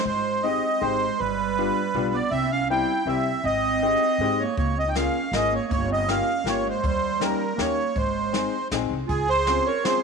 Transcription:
0.05 upright bass G#1, clarinet G#3, accordion C5
0.43 upright piano G#3 C4 D#4 G4, clarinet C4, accordion D#5
0.81 upright bass G#1, upright piano G#3 C4 D#4 G4, clarinet G#3, accordion C5
1.18 upright bass G1, clarinet G3, accordion B4
1.58 upright piano G3 B3 D4 F4
1.94 upright bass B1, upright piano G3 B3 D4 F4
2.14 clarinet B3, accordion D5
2.31 upright bass C2, clarinet C4, accordion E5
2.52 clarinet C#4, accordion F5
2.70 upright piano G3 C4 E4 G4, clarinet E4, accordion G5
3.06 upright bass C2, upright piano G3 C4 E4 G4, clarinet C4, accordion E5
3.44 upright bass G#1, clarinet C4, accordion D#5
3.82 upright piano G#3 C4 D#4 G4
4.18 upright bass G#2, upright piano G#3 C4 D#4 G4
4.40 clarinet A#3, accordion C#5
4.56 upright bass C#2, clarinet A#3, accordion C#5, kick, closed hi-hat
4.77 clarinet C4, accordion D#5
4.87 clarinet D#4, accordion G5
4.95 upright piano A#3 C#4 F4 G#4, clarinet C#4, accordion F5, snare, closed hi-hat
5.31 upright bass G#1, clarinet A#3, accordion D#5, snare
5.35 upright piano A#3 C#4 F4 G#4
5.52 clarinet A#3, accordion C#5
5.68 upright bass G1, clarinet A#3, kick, closed hi-hat
5.72 accordion C#5
5.89 clarinet C4, accordion D#5
6.07 upright piano A#3 C#4 F4 G4, clarinet C#4, snare, closed hi-hat
6.11 accordion F5
6.44 upright bass G1, upright piano A#3 C#4 F4 G4, clarinet A#3, snare, closed hi-hat
6.48 accordion C#5
6.66 clarinet G#3, accordion C5
6.82 upright bass D#2, clarinet G3, kick, closed hi-hat
6.87 accordion C5
7.19 clarinet G3, upright piano A#3 C#4 D#4 G4, snare, closed hi-hat
7.23 accordion A#4
7.55 upright bass D#2, clarinet A#3, upright piano A#3 C#4 D#4 G4, snare, closed hi-hat
7.61 accordion C#5
7.95 upright bass G#1, clarinet G#3, accordion C5, kick, closed hi-hat
8.33 upright piano G#3 C4 D#4 G#4, snare, closed hi-hat
8.71 upright bass A#1, upright piano G#3 C4 D#4 G#4, snare, closed hi-hat
8.91 upright bass C2
9.06 upright bass C#2, clarinet F4, accordion G#4, kick, closed hi-hat
9.28 clarinet G#4, accordion C5
9.46 upright piano C4 C#4 F4 G#4, snare, closed hi-hat
9.66 clarinet A#4, accordion C#5
9.84 upright piano C4 C#4 F4 G#4, clarinet G#4, accordion C5, snare, closed hi-hat

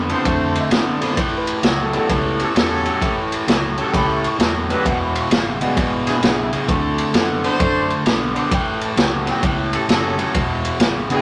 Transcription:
Already playing: fingered electric bass F2
0.08 overdriven electric guitar D3 B3, upright piano F3 A3 C4 E4, horn section D4 C5, ride
0.14 upright piano A5
0.25 fingered electric bass F2, overdriven electric guitar D3 A3, kick, ride
0.55 upright piano D#5, ride
0.61 upright piano E5
0.70 fingered electric bass A2, overdriven electric guitar D3 B3, upright piano F3 A3 C4 E4, snare, ride
0.92 upright piano D5
1.01 overdriven electric guitar D3 B3, horn section D4 F4 C5, snare, ride
1.17 fingered electric bass A1, overdriven electric guitar A2 E3, kick, ride
1.37 upright piano B4
1.47 ride
1.62 fingered electric bass C#2, overdriven electric guitar A2 F#3, snare, ride
1.67 upright piano C#5
1.82 upright piano A4
1.92 overdriven electric guitar A2 F#3, upright piano G3 B3 C#4 E4, ride
1.97 upright piano A4
2.09 fingered electric bass C#2, overdriven electric guitar A2 E3, kick, ride
2.39 horn section C#4 G4 A4, ride
2.55 fingered electric bass E2, overdriven electric guitar A2 F#3, horn section C#4 G4 A4, snare, ride
2.85 overdriven electric guitar A2 F#3, ride
3.01 fingered electric bass A1, overdriven electric guitar A2 E3, kick, ride
3.32 ride
3.47 fingered electric bass C#2, overdriven electric guitar A2 F#3, snare, ride
3.77 overdriven electric guitar A2 F#3, horn section C#4 G4 A4, ride
3.91 fingered electric bass C#2, overdriven electric guitar A2 E3, upright piano G5 A#5, kick, snare, ride
3.96 upright piano B5
4.12 upright piano E5 C#6
4.24 upright piano C#6, ride
4.39 fingered electric bass E2, overdriven electric guitar A2 F#3, snare, ride
4.69 overdriven electric guitar A2 F#3, upright piano G#3 B3 D4 F#4, horn section C#4 G4 B4, ride
4.85 fingered electric bass E1, overdriven electric guitar E2 B2, kick, ride
4.89 upright piano F#5
5.04 upright piano B5
5.15 upright piano C6, ride
5.20 upright piano C#6
5.30 fingered electric bass G#1, overdriven electric guitar E2 C#3, snare, ride
5.61 overdriven electric guitar E2 C#3, upright piano G#3 B3 D4 F#4, ride
5.77 fingered electric bass G#1, overdriven electric guitar E2 B2, kick, ride
6.06 horn section D4 E4 G#4, snare, ride
6.11 upright piano B5
6.22 fingered electric bass B1, overdriven electric guitar E2 C#3, horn section D4 E4 G#4, snare, ride
6.26 upright piano F#5
6.42 upright piano E5
6.53 overdriven electric guitar E2 C#3, ride
6.68 fingered electric bass D2, overdriven electric guitar D3 A3, upright piano A3 C4 E4 F#4, kick, ride
6.98 ride
7.14 fingered electric bass F#2, overdriven electric guitar D3 B3, upright piano A3 C4 E4 A4, snare, ride
7.43 overdriven electric guitar D3 B3, horn section D4 F#4 C5, ride
7.60 fingered electric bass F#2, overdriven electric guitar D3 A3, kick, ride
7.90 ride
8.06 fingered electric bass B1, overdriven electric guitar D3 B3, snare, ride
8.35 overdriven electric guitar D3 B3, horn section D4 F#4 C5, ride
8.39 upright piano D6
8.51 fingered electric bass A1, overdriven electric guitar A2 E3, upright piano G5, kick, ride
8.81 upright piano A5, ride
8.97 fingered electric bass C#2, overdriven electric guitar A2 F#3, upright piano B3 C#4 E4 G4, snare, ride
9.26 overdriven electric guitar A2 F#3, snare, ride
9.30 upright piano G5
9.42 fingered electric bass C#2, overdriven electric guitar A2 E3, kick, ride
9.72 horn section C#4 G4 A4, ride
9.88 fingered electric bass F#1, overdriven electric guitar A2 F#3, horn section C#4 G4 A4, upright piano A5, snare, ride
10.07 upright piano C#5 A5
10.18 overdriven electric guitar A2 F#3, ride
10.34 fingered electric bass E1, overdriven electric guitar E2 B2, kick, ride
10.65 ride
10.80 fingered electric bass G#1, overdriven electric guitar E2 C#3, snare, ride
11.10 overdriven electric guitar E2 C#3, upright piano B3 D4 F#4 G#4 F#5, horn section D4 E4 G#4, ride
11.15 upright piano G5

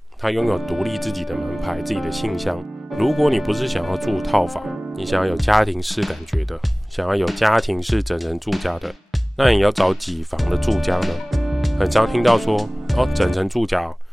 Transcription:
0.39 grand piano D3 F3 A3 C4 D4, tenor saxophone D4
1.31 grand piano D3 F3 A3 C4 D4, tenor saxophone D4
1.93 grand piano D3 F3 A3 C4 D4, tenor saxophone C4
2.27 tenor saxophone A3
2.90 grand piano D3 F3 A3 C4 D4, tenor saxophone D4
3.19 grand piano D3 F3 A3 C4 D4
3.83 tenor saxophone D4
4.01 grand piano D3 F3 A3 C4 D4
4.46 tenor saxophone C4
4.64 grand piano D3 F3 A3 C4 D4
4.75 grand piano D3 F3 A3 C4 D4
5.07 grand piano D3 F3 A3 C4 D4
5.39 kick, closed hi-hat
5.91 snare
6.02 snare, closed hi-hat
6.33 kick
6.64 kick, closed hi-hat
7.27 snare, closed hi-hat
7.58 closed hi-hat
7.89 kick, closed hi-hat
8.21 closed hi-hat
8.52 snare, closed hi-hat
8.83 snare
9.14 kick, closed hi-hat
9.45 kick
9.77 snare, closed hi-hat
10.08 closed hi-hat
10.39 fingered electric bass D2, grand piano D3 F3 A3 C4 D4, tenor saxophone D4, kick, closed hi-hat, maracas
10.71 shaker, maracas
10.90 snare
11.02 snare, closed hi-hat, maracas
11.20 high woodblock
11.31 grand piano D3 F3 A3 C4 D4, tenor saxophone D4, kick, maracas, shaker
11.52 fingered electric bass C2
11.64 fingered electric bass D2, kick, closed hi-hat, maracas
11.94 grand piano D3 F3 A3 C4 D4, tenor saxophone C4, shaker, maracas
12.27 tenor saxophone A3, snare, closed hi-hat, maracas
12.59 closed hi-hat, shaker, maracas
12.89 fingered electric bass D2, grand piano D3 F3 A3 C4 D4, tenor saxophone D4, kick, closed hi-hat, maracas
13.19 grand piano D3 F3 A3 C4 D4, shaker, maracas

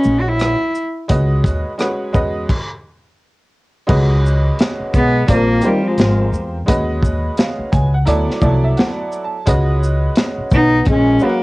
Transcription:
Already playing: upright piano G#3 C#4 F#4 B4 D#5, cello C#4
0.03 upright bass A#1, shaker
0.20 cello F#4
0.28 cello E4
0.39 cross-stick, closed hi-hat
0.75 shaker
1.08 upright bass C#2, upright piano G#3 C#4 F#4 B4 D#5, kick, closed hi-hat
1.44 upright bass D#2, kick, closed hi-hat, shaker
1.78 upright piano G#3 C#4 F#4 B4 C#5, cross-stick, closed hi-hat
2.13 upright bass E2, upright piano G#3 C#4 F#4 B4 D#5, kick, shaker
2.49 kick, crash
3.87 upright bass C#2, upright piano G#3 C#4 F#4 B4 D#5, kick, crash
4.26 shaker
4.59 snare, closed hi-hat
4.80 muted upright bass stroke
4.94 upright bass B1, trombone G#3, cello B3, kick, closed hi-hat, shaker
5.26 upright bass A#1, trombone F3, upright piano G3 C4 F4 A#4 D5, kick, closed hi-hat
5.31 cello A#3
5.62 trombone D#3, upright piano C4 F4 G4 A#4 C5, closed hi-hat, shaker
5.66 cello G3
5.84 trombone F3, cello G#3
5.98 upright bass G#1, snare, closed hi-hat
6.32 upright bass E2, shaker
6.66 upright bass D#2, upright piano G#3 C#4 F#4 B4 D#5, kick, closed hi-hat
7.03 kick, shaker
7.37 upright piano F5, snare, closed hi-hat
7.59 muted upright bass stroke
7.72 upright bass C#2, upright piano G#5, kick, closed hi-hat, shaker
7.94 upright piano F#5
8.05 upright bass D2, upright piano F#3 B3 E4 A4 D5, closed hi-hat
8.28 muted upright bass stroke, snare
8.41 upright bass C2, upright piano F3 B3 E4 A4 D5, kick, shaker
8.48 upright piano F#3
8.64 upright piano E5
8.77 upright piano F#5, snare, closed hi-hat
9.12 shaker
9.24 upright piano A5
9.46 upright bass C#2, upright piano G#3 C#4 F#4 B4 D#5, kick, closed hi-hat
9.83 shaker
10.15 snare, closed hi-hat
10.38 muted upright bass stroke
10.51 upright bass B1, trombone B3, cello D#4, kick, shaker
10.85 upright bass A#1, trombone G#3, kick, closed hi-hat
10.90 cello C#4
11.19 upright piano G#3 C#4 F#4 B4 F5, shaker
11.24 trombone F#3, cello A#3
11.29 upright piano F#5

